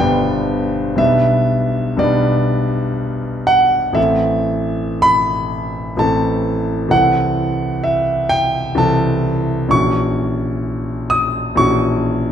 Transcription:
0.00 0.94 G1 medium
0.00 0.95 G3 medium
0.00 0.95 B3 medium
0.00 0.96 D4 medium
0.00 1.01 C5 medium
0.00 1.02 D5 medium
0.00 0.98 E5 medium
0.00 0.98 G5 medium
0.00 1.01 A5 loud
0.96 1.95 B1 medium
0.96 1.96 G3 soft
0.96 1.96 B3 soft
0.96 1.97 D4 soft
0.96 2.00 E5 medium
1.97 3.91 B1 medium
1.97 3.91 G3 medium
1.97 3.92 B3 medium
1.97 3.93 D4 medium
1.97 3.48 D5 medium
3.47 3.96 F#5 loud
3.93 5.93 A1 medium
3.93 5.93 E3 soft
3.93 5.93 C4 soft
3.93 5.94 A4 soft
3.93 5.02 E5 medium
5.02 5.98 B5 loud
5.97 6.88 A1 medium
5.97 6.88 E3 soft
5.97 6.88 C4 soft
5.97 6.89 A4 soft
5.97 6.92 A5 medium
6.88 8.73 C2 medium
6.88 8.74 E3 soft
6.88 8.74 C4 soft
6.88 8.74 A4 soft
6.88 7.84 F#5 loud
7.84 8.31 E5 medium
8.29 8.77 G5 loud
8.75 9.67 C2 medium
8.75 9.68 E3 medium
8.75 9.68 C4 medium
8.75 9.69 A4 soft
8.75 9.71 A5 medium
9.69 11.53 A#1 medium
9.69 11.53 E3 soft
9.69 11.53 C#4 soft
9.69 11.54 F#4 soft
9.69 11.11 C#6 loud
11.10 11.58 D#6 loud
11.55 12.32 A#1 medium
11.55 12.32 E3 soft
11.55 12.32 C#4 medium
11.55 12.32 F#4 medium
11.55 12.32 C#6 loud

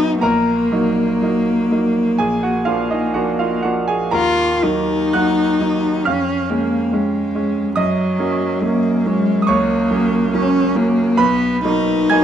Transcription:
0.00 0.24 F#2 medium
0.00 0.24 F#3 soft
0.00 0.25 B3 soft
0.00 0.21 D#4 medium
0.00 0.25 D#4 soft
0.00 0.18 F#5 medium
0.00 0.21 F#6 medium
0.21 0.69 A#1 soft
0.21 3.60 A#3 medium
0.21 2.15 A#4 medium
0.21 2.18 A#5 medium
0.72 1.17 F#3 soft
0.72 1.17 A#3 soft
0.72 1.18 D#4 soft
1.22 1.67 F#3 soft
1.22 1.67 A#3 soft
1.22 1.67 D#4 soft
1.72 2.15 F#3 soft
1.72 2.15 A#3 soft
1.72 2.15 D#4 soft
2.18 2.66 A#1 soft
2.18 2.41 G#4 medium
2.18 2.42 G#5 medium
2.43 2.65 F#4 soft
2.43 2.67 F#5 medium
2.65 3.10 F3 soft
2.65 3.11 A#3 soft
2.65 3.11 D4 soft
2.65 2.88 F4 soft
2.65 2.90 F5 medium
2.91 3.14 D#4 soft
2.91 3.15 D#5 medium
3.14 3.60 F3 soft
3.14 3.60 A#3 soft
3.14 3.60 D4 soft
3.14 3.37 F#4 medium
3.14 3.39 F#5 medium
3.39 3.63 F4 soft
3.39 3.64 F5 medium
3.62 4.09 F3 soft
3.62 4.10 A#3 soft
3.62 4.10 D4 soft
3.62 3.87 F#4 soft
3.62 3.88 F#5 medium
3.88 4.12 G#4 soft
3.88 4.13 G#5 medium
4.11 4.62 D#2 soft
4.11 4.65 F4 medium
4.11 5.10 A#4 medium
4.11 5.14 A#5 medium
4.63 5.10 F#3 soft
4.63 5.10 A#3 soft
4.63 6.08 D#4 medium
4.63 5.10 D#4 soft
5.13 5.58 F#3 soft
5.13 5.58 A#3 soft
5.13 5.58 D#4 soft
5.13 6.02 F#5 medium
5.13 6.06 F#6 medium
5.61 6.02 F#3 soft
5.61 6.02 A#3 soft
5.61 6.02 D#4 soft
6.05 6.49 F2 soft
6.05 6.51 C#4 medium
6.05 7.74 F5 medium
6.05 7.77 F6 medium
6.50 6.88 G#3 soft
6.50 6.93 A#3 soft
6.50 6.89 C#4 soft
6.91 7.77 G#3 soft
6.91 7.31 G#3 soft
6.91 7.31 C#4 soft
7.35 7.74 G#3 soft
7.35 7.74 C#4 soft
7.76 8.18 F#2 soft
7.76 8.64 F#3 medium
7.76 9.38 D#5 medium
7.76 9.41 D#6 medium
8.19 8.58 F#3 soft
8.19 8.59 A#3 soft
8.19 8.59 C#4 soft
8.62 9.02 F#3 soft
8.62 9.07 A#3 medium
8.62 9.02 A#3 soft
8.62 9.02 C#4 soft
9.06 9.45 F#3 soft
9.06 9.51 G#3 medium
9.06 9.45 A#3 soft
9.06 9.45 C#4 soft
9.42 9.49 D#6 medium
9.47 9.90 C#2 soft
9.47 10.36 A#3 medium
9.47 11.15 C#5 medium
9.47 11.18 C#6 medium
9.91 10.30 F#3 soft
9.91 10.30 A#3 soft
9.91 10.30 C#4 soft
10.34 10.72 F#3 soft
10.34 10.73 A#3 soft
10.34 10.78 C#4 medium
10.34 10.73 C#4 soft
10.75 11.15 F#3 soft
10.75 11.15 A#3 soft
10.75 11.21 A#3 medium
10.75 11.15 C#4 soft
11.17 11.63 B1 medium
11.17 11.65 B3 medium
11.17 12.08 B4 medium
11.17 12.12 B5 medium
11.65 12.08 F#3 soft
11.65 12.08 A#3 soft
11.65 12.09 D#4 soft
11.65 12.23 D#4 medium
12.10 12.23 F#3 soft
12.10 12.23 A#3 soft
12.10 12.23 D#4 soft
12.10 12.23 G#5 medium
12.10 12.23 G#6 medium

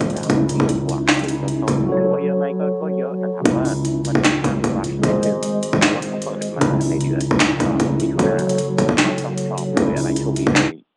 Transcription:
0.00 0.29 G#1 loud
0.00 0.24 G#3 medium
0.00 0.26 G#4 medium
0.00 0.27 C5 medium
0.00 0.29 D#5 medium
0.00 kick medium
0.00 closed hi-hat soft
0.10 closed hi-hat soft
0.17 closed hi-hat medium
0.23 1.24 C#3 medium
0.23 closed hi-hat medium
0.28 0.59 C#2 loud
0.28 1.26 C#4 medium
0.28 1.27 D#4 medium
0.28 kick loud
0.28 closed hi-hat medium
0.34 1.29 E4 medium
0.49 closed hi-hat medium
0.60 1.64 C#2 loud
0.60 kick loud
0.69 closed hi-hat medium
0.89 closed hi-hat medium
1.08 snare loud
1.08 clap medium
1.08 closed hi-hat medium
1.14 closed hi-hat medium
1.19 closed hi-hat medium
1.24 1.87 C#3 medium
1.24 closed hi-hat soft
1.28 1.87 C#4 medium
1.28 1.88 D#4 medium
1.28 1.89 E4 medium
1.28 closed hi-hat medium
1.48 closed hi-hat medium
1.68 1.87 C#2 loud
1.68 kick loud
1.68 closed hi-hat medium
1.83 3.40 F#3 medium
1.83 3.42 F#4 medium
1.89 3.43 A4 medium
1.89 3.45 C#5 medium
3.41 4.98 C#3 medium
3.41 5.00 C#4 medium
3.45 4.12 C#2 loud
3.45 5.01 D#4 medium
3.45 kick loud
3.45 closed hi-hat medium
3.50 5.03 E4 medium
3.65 open hi-hat medium
3.85 closed hi-hat medium
4.05 closed hi-hat medium
4.15 4.43 C#2 loud
4.15 kick loud
4.24 snare loud
4.24 clap medium
4.24 closed hi-hat medium
4.44 4.63 C#2 loud
4.44 kick medium
4.44 closed hi-hat medium
4.64 5.02 C#2 loud
4.64 kick medium
4.64 closed hi-hat medium
4.84 closed hi-hat medium
4.99 6.56 G#3 medium
4.99 6.57 G#4 medium
5.03 5.70 G#1 loud
5.03 6.59 C5 medium
5.03 kick loud
5.03 closed hi-hat medium
5.08 6.60 D#5 medium
5.23 closed hi-hat medium
5.43 closed hi-hat medium
5.63 closed hi-hat medium
5.73 6.58 G#1 loud
5.73 kick loud
5.82 snare loud
5.82 clap medium
5.82 closed hi-hat medium
6.02 closed hi-hat medium
6.22 closed hi-hat medium
6.42 closed hi-hat medium
6.57 7.56 C#3 medium
6.57 7.57 C#4 medium
6.61 7.28 C#2 loud
6.61 7.59 D#4 medium
6.61 kick loud
6.61 closed hi-hat medium
6.66 7.60 E4 medium
6.81 open hi-hat medium
7.01 closed hi-hat medium
7.21 closed hi-hat medium
7.31 7.59 C#2 loud
7.31 kick loud
7.40 snare loud
7.40 clap loud
7.40 closed hi-hat medium
7.58 7.79 C#2 loud
7.58 8.18 C#3 medium
7.58 8.19 C#4 medium
7.58 8.20 D#4 medium
7.58 kick loud
7.58 closed hi-hat medium
7.62 8.20 E4 medium
7.80 8.18 C#2 loud
7.80 kick medium
7.80 closed hi-hat medium
8.00 closed hi-hat medium
8.15 9.72 F#3 medium
8.15 9.73 F#4 medium
8.19 8.76 F#1 loud
8.19 9.75 A4 medium
8.19 kick loud
8.19 closed hi-hat medium
8.24 9.76 C#5 medium
8.39 closed hi-hat soft
8.39 open hi-hat medium
8.49 closed hi-hat medium
8.58 closed hi-hat medium
8.78 8.88 F#1 loud
8.78 kick loud
8.78 closed hi-hat medium
8.89 9.74 F#1 loud
8.89 kick loud
8.98 snare loud
8.98 clap medium
8.98 closed hi-hat medium
9.18 closed hi-hat medium
9.38 closed hi-hat medium
9.58 closed hi-hat medium
9.73 10.72 C#3 medium
9.73 10.72 C#4 medium
9.77 10.44 C#2 loud
9.77 10.72 D#4 medium
9.77 kick loud
9.77 closed hi-hat medium
9.82 10.72 E4 medium
9.97 open hi-hat medium
10.16 closed hi-hat medium
10.36 closed hi-hat medium
10.47 10.72 C#2 loud
10.47 kick loud
10.56 snare loud
10.56 clap medium
10.56 closed hi-hat medium

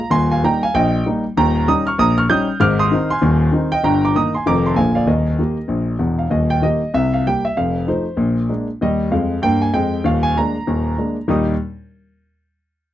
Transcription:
0.00 0.10 F5 medium
0.00 0.12 A#5 loud
0.10 0.37 D#1 medium
0.10 0.37 D#2 medium
0.10 0.29 G#5 medium
0.10 0.30 C6 loud
0.31 0.42 F5 medium
0.31 0.43 G#5 medium
0.44 0.60 G3 medium
0.44 0.60 A#3 soft
0.44 0.60 D#4 medium
0.44 0.61 G5 medium
0.44 0.62 A#5 medium
0.63 0.74 F5 medium
0.63 0.74 G#5 medium
0.74 1.00 A#1 medium
0.74 1.00 A#2 medium
0.74 1.04 D#5 medium
0.74 1.05 G5 loud
1.06 1.23 G3 medium
1.06 1.23 A#3 medium
1.06 1.23 D#4 medium
1.37 1.63 D#1 medium
1.37 1.63 D#2 medium
1.37 1.66 G5 medium
1.37 1.67 A#5 loud
1.68 1.84 G3 medium
1.68 1.84 C#4 soft
1.68 1.85 D#4 medium
1.68 1.85 A#5 medium
1.68 1.86 D#6 loud
1.87 1.98 C#6 medium
1.87 1.98 F6 medium
1.98 2.24 A#1 medium
1.98 2.25 A#2 medium
1.98 2.17 A#5 medium
1.98 2.17 D#6 loud
2.18 2.29 C#6 medium
2.18 2.29 F6 loud
2.29 2.46 G3 medium
2.29 2.46 C#4 medium
2.29 2.46 D#4 medium
2.29 2.58 D#6 medium
2.29 2.60 G6 loud
2.60 2.86 G#1 medium
2.60 2.86 G#2 medium
2.60 2.78 D6 medium
2.60 2.79 F6 loud
2.79 3.08 C6 medium
2.79 3.10 D#6 loud
2.92 3.08 D#3 medium
2.92 3.09 C4 medium
2.92 3.09 D#4 medium
3.10 3.69 G#5 medium
3.10 3.72 C6 medium
3.22 3.48 D#1 medium
3.22 3.48 D#2 medium
3.52 3.69 D#3 medium
3.52 3.70 C4 soft
3.52 3.71 D#4 medium
3.72 3.83 D#5 medium
3.72 3.84 G5 loud
3.84 4.10 G1 medium
3.84 4.10 G2 medium
3.84 4.02 G5 medium
3.84 4.03 A#5 medium
4.05 4.15 A#5 medium
4.05 4.16 D6 medium
4.15 4.32 D#3 soft
4.15 4.32 A#3 soft
4.15 4.33 D#4 soft
4.15 4.33 A#5 medium
4.15 4.34 D#6 medium
4.35 4.46 G#5 medium
4.35 4.46 C6 medium
4.46 4.72 F1 medium
4.46 4.72 F2 medium
4.46 4.63 D#3 soft
4.46 4.64 A3 soft
4.46 4.64 F4 soft
4.46 4.64 A#5 medium
4.46 4.65 D6 loud
4.66 4.77 A5 medium
4.66 4.77 C6 medium
4.76 5.02 A#1 medium
4.76 5.02 A#2 medium
4.76 4.93 D3 soft
4.76 4.94 A#3 soft
4.76 4.94 F4 medium
4.76 4.94 F5 medium
4.76 4.95 G#5 medium
4.95 5.07 D5 medium
4.95 5.07 F5 medium
5.06 5.33 D#1 medium
5.06 5.34 D#2 medium
5.06 5.97 A#4 soft
5.06 6.00 D#5 medium
5.39 5.56 D#3 soft
5.39 5.56 A#3 soft
5.39 5.57 G4 soft
5.68 5.95 A#1 medium
5.68 5.95 A#2 medium
5.99 6.25 E1 medium
5.99 6.24 E2 medium
6.19 6.31 F5 medium
6.30 6.58 D#1 medium
6.30 6.57 D#2 medium
6.30 6.50 D#5 medium
6.50 6.63 G5 medium
6.62 6.79 D#3 soft
6.62 6.80 A#3 soft
6.62 6.80 G4 soft
6.62 6.94 D#5 medium
6.94 7.20 C2 medium
6.94 7.20 C3 medium
6.94 7.13 E5 medium
7.14 7.25 F5 medium
7.27 7.43 G3 soft
7.27 7.44 A#3 soft
7.27 7.44 G4 soft
7.27 7.45 G5 medium
7.45 7.56 E5 medium
7.57 7.83 F1 medium
7.57 7.83 F2 medium
7.57 7.88 F5 medium
7.87 8.04 F3 soft
7.87 8.05 A3 soft
7.87 8.05 D#4 soft
7.87 8.50 C5 medium
8.17 8.44 A#1 medium
8.17 8.44 A#2 medium
8.49 8.66 G#3 soft
8.49 8.67 A#3 soft
8.49 8.67 D4 soft
8.81 9.06 D#2 medium
8.81 9.07 G3 medium
8.81 9.12 D#5 medium
9.12 9.36 F2 medium
9.12 9.37 G#3 medium
9.12 9.43 F5 medium
9.42 9.67 G2 medium
9.42 9.68 A#3 medium
9.42 9.62 G5 loud
9.62 9.74 G#5 medium
9.73 9.98 F2 medium
9.73 9.99 G#3 medium
9.73 10.05 G5 medium
10.04 10.31 D#1 medium
10.04 10.31 D#2 medium
10.04 10.24 F5 medium
10.23 10.36 G#5 loud
10.37 10.54 G#3 soft
10.37 10.55 A#3 soft
10.37 10.55 D4 soft
10.37 11.30 A#5 medium
10.67 10.94 D#1 medium
10.67 10.94 D#2 medium
10.98 11.15 G#3 soft
10.98 11.16 A#3 soft
10.98 11.16 D4 soft
11.28 11.48 D#2 medium
11.28 11.48 A#2 medium
11.28 11.48 G3 medium
11.28 11.49 A#3 medium
11.28 11.49 D#4 medium
11.28 11.49 G4 medium
11.28 11.50 D#6 medium

